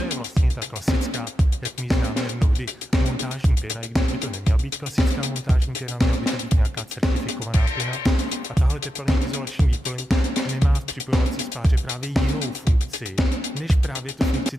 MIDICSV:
0, 0, Header, 1, 2, 480
1, 0, Start_track
1, 0, Tempo, 512821
1, 1302, Time_signature, 4, 2, 24, 8
1, 13564, End_track
2, 0, Start_track
2, 0, Title_t, "Drums"
2, 101, Note_on_c, 9, 42, 93
2, 195, Note_off_c, 9, 42, 0
2, 227, Note_on_c, 9, 42, 56
2, 321, Note_off_c, 9, 42, 0
2, 343, Note_on_c, 9, 36, 115
2, 347, Note_on_c, 9, 42, 73
2, 436, Note_off_c, 9, 36, 0
2, 440, Note_off_c, 9, 42, 0
2, 469, Note_on_c, 9, 42, 47
2, 562, Note_off_c, 9, 42, 0
2, 578, Note_on_c, 9, 42, 97
2, 671, Note_off_c, 9, 42, 0
2, 708, Note_on_c, 9, 42, 51
2, 802, Note_off_c, 9, 42, 0
2, 823, Note_on_c, 9, 36, 114
2, 823, Note_on_c, 9, 42, 73
2, 826, Note_on_c, 9, 38, 115
2, 916, Note_off_c, 9, 36, 0
2, 917, Note_off_c, 9, 42, 0
2, 919, Note_off_c, 9, 38, 0
2, 947, Note_on_c, 9, 42, 52
2, 1040, Note_off_c, 9, 42, 0
2, 1065, Note_on_c, 9, 42, 88
2, 1158, Note_off_c, 9, 42, 0
2, 1188, Note_on_c, 9, 42, 52
2, 1281, Note_off_c, 9, 42, 0
2, 1302, Note_on_c, 9, 36, 109
2, 1306, Note_on_c, 9, 42, 69
2, 1396, Note_off_c, 9, 36, 0
2, 1400, Note_off_c, 9, 42, 0
2, 1425, Note_on_c, 9, 42, 53
2, 1519, Note_off_c, 9, 42, 0
2, 1546, Note_on_c, 9, 42, 98
2, 1639, Note_off_c, 9, 42, 0
2, 1664, Note_on_c, 9, 42, 55
2, 1757, Note_off_c, 9, 42, 0
2, 1782, Note_on_c, 9, 36, 106
2, 1784, Note_on_c, 9, 42, 71
2, 1785, Note_on_c, 9, 38, 107
2, 1876, Note_off_c, 9, 36, 0
2, 1878, Note_off_c, 9, 42, 0
2, 1879, Note_off_c, 9, 38, 0
2, 1913, Note_on_c, 9, 42, 52
2, 2006, Note_off_c, 9, 42, 0
2, 2024, Note_on_c, 9, 38, 56
2, 2028, Note_on_c, 9, 42, 83
2, 2117, Note_off_c, 9, 38, 0
2, 2121, Note_off_c, 9, 42, 0
2, 2143, Note_on_c, 9, 42, 50
2, 2237, Note_off_c, 9, 42, 0
2, 2262, Note_on_c, 9, 36, 110
2, 2266, Note_on_c, 9, 42, 67
2, 2356, Note_off_c, 9, 36, 0
2, 2360, Note_off_c, 9, 42, 0
2, 2389, Note_on_c, 9, 42, 54
2, 2483, Note_off_c, 9, 42, 0
2, 2504, Note_on_c, 9, 42, 89
2, 2598, Note_off_c, 9, 42, 0
2, 2632, Note_on_c, 9, 42, 50
2, 2726, Note_off_c, 9, 42, 0
2, 2741, Note_on_c, 9, 42, 72
2, 2742, Note_on_c, 9, 36, 110
2, 2744, Note_on_c, 9, 38, 105
2, 2834, Note_off_c, 9, 42, 0
2, 2836, Note_off_c, 9, 36, 0
2, 2837, Note_off_c, 9, 38, 0
2, 2862, Note_on_c, 9, 42, 55
2, 2955, Note_off_c, 9, 42, 0
2, 2988, Note_on_c, 9, 42, 89
2, 3082, Note_off_c, 9, 42, 0
2, 3098, Note_on_c, 9, 42, 54
2, 3192, Note_off_c, 9, 42, 0
2, 3222, Note_on_c, 9, 36, 106
2, 3226, Note_on_c, 9, 42, 68
2, 3315, Note_off_c, 9, 36, 0
2, 3320, Note_off_c, 9, 42, 0
2, 3341, Note_on_c, 9, 42, 58
2, 3434, Note_off_c, 9, 42, 0
2, 3460, Note_on_c, 9, 42, 102
2, 3554, Note_off_c, 9, 42, 0
2, 3584, Note_on_c, 9, 42, 49
2, 3677, Note_off_c, 9, 42, 0
2, 3702, Note_on_c, 9, 36, 106
2, 3703, Note_on_c, 9, 42, 68
2, 3705, Note_on_c, 9, 38, 110
2, 3795, Note_off_c, 9, 36, 0
2, 3796, Note_off_c, 9, 42, 0
2, 3799, Note_off_c, 9, 38, 0
2, 3821, Note_on_c, 9, 42, 49
2, 3915, Note_off_c, 9, 42, 0
2, 3947, Note_on_c, 9, 42, 95
2, 4040, Note_off_c, 9, 42, 0
2, 4058, Note_on_c, 9, 42, 50
2, 4151, Note_off_c, 9, 42, 0
2, 4179, Note_on_c, 9, 42, 75
2, 4182, Note_on_c, 9, 36, 108
2, 4272, Note_off_c, 9, 42, 0
2, 4275, Note_off_c, 9, 36, 0
2, 4296, Note_on_c, 9, 42, 46
2, 4390, Note_off_c, 9, 42, 0
2, 4421, Note_on_c, 9, 42, 89
2, 4514, Note_off_c, 9, 42, 0
2, 4550, Note_on_c, 9, 42, 50
2, 4643, Note_off_c, 9, 42, 0
2, 4662, Note_on_c, 9, 36, 110
2, 4665, Note_on_c, 9, 42, 75
2, 4667, Note_on_c, 9, 38, 102
2, 4755, Note_off_c, 9, 36, 0
2, 4759, Note_off_c, 9, 42, 0
2, 4761, Note_off_c, 9, 38, 0
2, 4777, Note_on_c, 9, 42, 58
2, 4870, Note_off_c, 9, 42, 0
2, 4895, Note_on_c, 9, 42, 95
2, 4989, Note_off_c, 9, 42, 0
2, 5016, Note_on_c, 9, 42, 53
2, 5109, Note_off_c, 9, 42, 0
2, 5142, Note_on_c, 9, 36, 112
2, 5149, Note_on_c, 9, 42, 71
2, 5235, Note_off_c, 9, 36, 0
2, 5243, Note_off_c, 9, 42, 0
2, 5258, Note_on_c, 9, 42, 54
2, 5351, Note_off_c, 9, 42, 0
2, 5382, Note_on_c, 9, 42, 94
2, 5476, Note_off_c, 9, 42, 0
2, 5505, Note_on_c, 9, 42, 52
2, 5599, Note_off_c, 9, 42, 0
2, 5620, Note_on_c, 9, 42, 73
2, 5622, Note_on_c, 9, 36, 106
2, 5623, Note_on_c, 9, 38, 99
2, 5714, Note_off_c, 9, 42, 0
2, 5715, Note_off_c, 9, 36, 0
2, 5717, Note_off_c, 9, 38, 0
2, 5736, Note_on_c, 9, 42, 57
2, 5829, Note_off_c, 9, 42, 0
2, 5859, Note_on_c, 9, 38, 60
2, 5868, Note_on_c, 9, 42, 99
2, 5952, Note_off_c, 9, 38, 0
2, 5961, Note_off_c, 9, 42, 0
2, 5983, Note_on_c, 9, 42, 56
2, 6077, Note_off_c, 9, 42, 0
2, 6093, Note_on_c, 9, 42, 68
2, 6101, Note_on_c, 9, 36, 110
2, 6187, Note_off_c, 9, 42, 0
2, 6195, Note_off_c, 9, 36, 0
2, 6223, Note_on_c, 9, 42, 54
2, 6316, Note_off_c, 9, 42, 0
2, 6340, Note_on_c, 9, 42, 89
2, 6434, Note_off_c, 9, 42, 0
2, 6469, Note_on_c, 9, 42, 56
2, 6563, Note_off_c, 9, 42, 0
2, 6579, Note_on_c, 9, 38, 114
2, 6581, Note_on_c, 9, 36, 114
2, 6582, Note_on_c, 9, 42, 69
2, 6673, Note_off_c, 9, 38, 0
2, 6675, Note_off_c, 9, 36, 0
2, 6676, Note_off_c, 9, 42, 0
2, 6702, Note_on_c, 9, 42, 49
2, 6795, Note_off_c, 9, 42, 0
2, 6819, Note_on_c, 9, 42, 100
2, 6913, Note_off_c, 9, 42, 0
2, 6941, Note_on_c, 9, 42, 56
2, 7035, Note_off_c, 9, 42, 0
2, 7055, Note_on_c, 9, 42, 80
2, 7061, Note_on_c, 9, 36, 109
2, 7066, Note_on_c, 9, 49, 72
2, 7149, Note_off_c, 9, 42, 0
2, 7155, Note_off_c, 9, 36, 0
2, 7160, Note_off_c, 9, 49, 0
2, 7181, Note_on_c, 9, 42, 54
2, 7275, Note_off_c, 9, 42, 0
2, 7299, Note_on_c, 9, 42, 103
2, 7392, Note_off_c, 9, 42, 0
2, 7423, Note_on_c, 9, 42, 48
2, 7517, Note_off_c, 9, 42, 0
2, 7538, Note_on_c, 9, 42, 69
2, 7541, Note_on_c, 9, 36, 112
2, 7546, Note_on_c, 9, 38, 113
2, 7632, Note_off_c, 9, 42, 0
2, 7634, Note_off_c, 9, 36, 0
2, 7640, Note_off_c, 9, 38, 0
2, 7664, Note_on_c, 9, 42, 60
2, 7758, Note_off_c, 9, 42, 0
2, 7783, Note_on_c, 9, 42, 99
2, 7876, Note_off_c, 9, 42, 0
2, 7904, Note_on_c, 9, 42, 59
2, 7998, Note_off_c, 9, 42, 0
2, 8021, Note_on_c, 9, 36, 112
2, 8022, Note_on_c, 9, 42, 69
2, 8114, Note_off_c, 9, 36, 0
2, 8116, Note_off_c, 9, 42, 0
2, 8142, Note_on_c, 9, 42, 59
2, 8236, Note_off_c, 9, 42, 0
2, 8260, Note_on_c, 9, 42, 91
2, 8354, Note_off_c, 9, 42, 0
2, 8381, Note_on_c, 9, 42, 53
2, 8474, Note_off_c, 9, 42, 0
2, 8500, Note_on_c, 9, 36, 115
2, 8500, Note_on_c, 9, 42, 76
2, 8504, Note_on_c, 9, 38, 112
2, 8593, Note_off_c, 9, 42, 0
2, 8594, Note_off_c, 9, 36, 0
2, 8598, Note_off_c, 9, 38, 0
2, 8624, Note_on_c, 9, 42, 50
2, 8718, Note_off_c, 9, 42, 0
2, 8737, Note_on_c, 9, 42, 90
2, 8831, Note_off_c, 9, 42, 0
2, 8864, Note_on_c, 9, 42, 56
2, 8958, Note_off_c, 9, 42, 0
2, 8980, Note_on_c, 9, 36, 116
2, 8987, Note_on_c, 9, 42, 74
2, 9074, Note_off_c, 9, 36, 0
2, 9081, Note_off_c, 9, 42, 0
2, 9105, Note_on_c, 9, 42, 57
2, 9198, Note_off_c, 9, 42, 0
2, 9222, Note_on_c, 9, 42, 97
2, 9316, Note_off_c, 9, 42, 0
2, 9344, Note_on_c, 9, 42, 55
2, 9437, Note_off_c, 9, 42, 0
2, 9460, Note_on_c, 9, 36, 116
2, 9464, Note_on_c, 9, 42, 78
2, 9467, Note_on_c, 9, 38, 121
2, 9554, Note_off_c, 9, 36, 0
2, 9558, Note_off_c, 9, 42, 0
2, 9561, Note_off_c, 9, 38, 0
2, 9585, Note_on_c, 9, 42, 51
2, 9678, Note_off_c, 9, 42, 0
2, 9696, Note_on_c, 9, 42, 99
2, 9703, Note_on_c, 9, 38, 62
2, 9790, Note_off_c, 9, 42, 0
2, 9796, Note_off_c, 9, 38, 0
2, 9818, Note_on_c, 9, 42, 53
2, 9912, Note_off_c, 9, 42, 0
2, 9936, Note_on_c, 9, 42, 74
2, 9940, Note_on_c, 9, 36, 117
2, 10030, Note_off_c, 9, 42, 0
2, 10034, Note_off_c, 9, 36, 0
2, 10063, Note_on_c, 9, 42, 60
2, 10156, Note_off_c, 9, 42, 0
2, 10185, Note_on_c, 9, 42, 100
2, 10279, Note_off_c, 9, 42, 0
2, 10296, Note_on_c, 9, 42, 58
2, 10389, Note_off_c, 9, 42, 0
2, 10416, Note_on_c, 9, 38, 112
2, 10420, Note_on_c, 9, 36, 116
2, 10422, Note_on_c, 9, 42, 74
2, 10510, Note_off_c, 9, 38, 0
2, 10514, Note_off_c, 9, 36, 0
2, 10516, Note_off_c, 9, 42, 0
2, 10537, Note_on_c, 9, 42, 56
2, 10631, Note_off_c, 9, 42, 0
2, 10661, Note_on_c, 9, 42, 99
2, 10755, Note_off_c, 9, 42, 0
2, 10780, Note_on_c, 9, 42, 60
2, 10873, Note_off_c, 9, 42, 0
2, 10900, Note_on_c, 9, 36, 121
2, 10902, Note_on_c, 9, 42, 76
2, 10994, Note_off_c, 9, 36, 0
2, 10996, Note_off_c, 9, 42, 0
2, 11019, Note_on_c, 9, 42, 60
2, 11113, Note_off_c, 9, 42, 0
2, 11132, Note_on_c, 9, 42, 89
2, 11226, Note_off_c, 9, 42, 0
2, 11259, Note_on_c, 9, 42, 51
2, 11353, Note_off_c, 9, 42, 0
2, 11381, Note_on_c, 9, 36, 119
2, 11384, Note_on_c, 9, 38, 127
2, 11387, Note_on_c, 9, 42, 77
2, 11474, Note_off_c, 9, 36, 0
2, 11478, Note_off_c, 9, 38, 0
2, 11481, Note_off_c, 9, 42, 0
2, 11498, Note_on_c, 9, 42, 57
2, 11592, Note_off_c, 9, 42, 0
2, 11620, Note_on_c, 9, 42, 85
2, 11714, Note_off_c, 9, 42, 0
2, 11746, Note_on_c, 9, 42, 53
2, 11840, Note_off_c, 9, 42, 0
2, 11856, Note_on_c, 9, 42, 74
2, 11861, Note_on_c, 9, 36, 116
2, 11950, Note_off_c, 9, 42, 0
2, 11954, Note_off_c, 9, 36, 0
2, 11987, Note_on_c, 9, 42, 57
2, 12081, Note_off_c, 9, 42, 0
2, 12106, Note_on_c, 9, 42, 101
2, 12200, Note_off_c, 9, 42, 0
2, 12220, Note_on_c, 9, 42, 55
2, 12314, Note_off_c, 9, 42, 0
2, 12334, Note_on_c, 9, 42, 77
2, 12341, Note_on_c, 9, 36, 120
2, 12343, Note_on_c, 9, 38, 109
2, 12427, Note_off_c, 9, 42, 0
2, 12434, Note_off_c, 9, 36, 0
2, 12437, Note_off_c, 9, 38, 0
2, 12464, Note_on_c, 9, 42, 56
2, 12558, Note_off_c, 9, 42, 0
2, 12580, Note_on_c, 9, 42, 85
2, 12674, Note_off_c, 9, 42, 0
2, 12696, Note_on_c, 9, 42, 53
2, 12790, Note_off_c, 9, 42, 0
2, 12821, Note_on_c, 9, 36, 116
2, 12824, Note_on_c, 9, 42, 77
2, 12915, Note_off_c, 9, 36, 0
2, 12918, Note_off_c, 9, 42, 0
2, 12946, Note_on_c, 9, 42, 54
2, 13040, Note_off_c, 9, 42, 0
2, 13059, Note_on_c, 9, 42, 91
2, 13152, Note_off_c, 9, 42, 0
2, 13185, Note_on_c, 9, 42, 53
2, 13278, Note_off_c, 9, 42, 0
2, 13299, Note_on_c, 9, 38, 127
2, 13301, Note_on_c, 9, 36, 114
2, 13303, Note_on_c, 9, 42, 71
2, 13392, Note_off_c, 9, 38, 0
2, 13395, Note_off_c, 9, 36, 0
2, 13397, Note_off_c, 9, 42, 0
2, 13420, Note_on_c, 9, 42, 57
2, 13513, Note_off_c, 9, 42, 0
2, 13534, Note_on_c, 9, 42, 97
2, 13535, Note_on_c, 9, 38, 59
2, 13564, Note_off_c, 9, 38, 0
2, 13564, Note_off_c, 9, 42, 0
2, 13564, End_track
0, 0, End_of_file